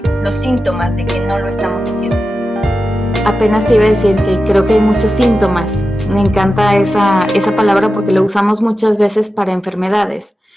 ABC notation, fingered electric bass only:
X:1
M:4/4
L:1/16
Q:1/4=58
K:Gm
V:1 name="Fingered electric bass" clef=bass
G,,,3 G,,,6- G,,, G,,,2 B,,,2 B,,,2 | C,,3 C,,3 G,,,8 z2 |]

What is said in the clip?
los síntomas de que no lo estamos haciendo? Apenas te iba a decir que creo que hay muchos síntomas. Me encanta esa, esa palabra porque lo usamos muchas veces para enfermedades.